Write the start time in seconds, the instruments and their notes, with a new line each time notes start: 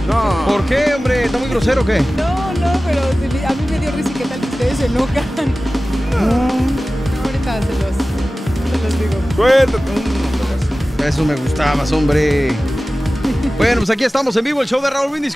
Already playing: sub bass G#1
0.11 ambient pad G#3 C4 D#4 G4 A#4, kick, ride
0.30 kick, ride
0.49 snare, ride
0.59 kick
0.68 sub bass F1, ride
0.77 snare
0.86 snare, ride
1.05 sub bass D#1, kick, ride
1.15 ride
1.24 sub bass F1, snare, ride
1.29 snare, ride
1.34 snare, ride
1.38 snare, ride
1.43 sub bass D#1, ride
1.62 sub bass C2, ambient pad D#3 G3 A#3 D4 F4, kick, ride
1.71 snare
1.80 kick, ride
1.99 snare, ride
2.09 kick
2.18 sub bass C2, snare, ride
2.28 kick
2.37 snare, ride
2.56 sub bass D#2, ride
2.65 snare
2.74 snare, ride
2.93 snare, ride
2.98 snare, ride
3.03 snare, ride
3.12 ambient pad D#3 G3 A#3 D4 F4, kick, ride
3.31 kick, ride
3.49 snare, ride
3.59 kick
3.68 sub bass C2, ride
3.78 kick
3.87 snare, ride
4.06 snare, ride
4.15 snare, ride
4.24 snare, ride
4.34 ride
4.43 snare, ride
4.53 snare, ride
4.62 sub bass F1, ambient pad G#3 C4 D#4 G4 A#4, kick, crash, ride
4.71 snare
4.80 kick, ride
4.99 snare, ride
5.09 kick
5.18 sub bass F1, snare, ride
5.37 ride
5.47 kick
5.56 sub bass G#1, ride
5.65 snare
5.74 snare, ride
5.93 snare, ride
6.12 ambient pad G#3 C4 D#4 G4 A#4, kick, ride
6.31 kick, ride
6.49 snare, ride
6.59 kick
6.68 sub bass F1, ride
6.78 snare
6.87 sub bass F1, ride
7.06 kick, ride
7.16 ride
7.25 snare, ride
7.34 kick
7.43 ride
7.62 sub bass C2, ambient pad D#3 G3 A#3 D4 F4, kick, ride
7.72 snare
7.81 kick, ride
8.00 snare, ride
8.09 kick
8.18 sub bass C2, snare, ride
8.37 ride
8.47 kick
8.56 sub bass D#2, ride
8.65 snare
8.74 snare, ride
8.93 snare, ride
9.12 ambient pad D#3 G3 A#3 D4 F4, kick, ride
9.30 kick, ride
9.49 snare, ride
9.59 kick
9.68 sub bass C2, snare, ride
9.78 kick
9.87 snare, ride
9.96 snare, ride
10.05 sub bass C2, snare, ride
10.10 snare, ride
10.15 snare, ride
10.20 snare, ride
10.24 snare, ride
10.34 snare, ride
10.43 snare, ride
10.62 sub bass F1, ambient pad G#3 C4 D#4 G4 A#4, kick, ride
10.71 snare
10.80 kick, ride
10.99 snare, ride
11.09 kick
11.18 sub bass F1, snare, ride
11.37 ride
11.46 kick
11.55 sub bass G#1, ride
11.65 snare
11.74 snare, ride
11.93 snare, ride
12.12 ambient pad G#3 C4 D#4 G4 A#4, kick, ride
12.31 kick, ride
12.49 snare, ride
12.59 kick
12.68 sub bass F1, ride
12.78 snare
12.87 sub bass F1, ride
13.06 kick, ride
13.15 ride
13.24 snare, ride
13.34 kick
13.43 ride
13.62 sub bass C2, ambient pad D#3 G3 A#3 D4 F4, kick, ride
13.72 snare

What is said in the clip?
No. ¿Por qué, hombre? ¿Está muy grosero o qué? No, no, pero a mí me dio risa y qué tal si ustedes se enojan. No, ahorita se los, se los digo. Suéltate. Un hombre, paso. Eso me gustabas, hombre. Bueno, pues aquí estamos en vivo, el show de Raúl Brindis.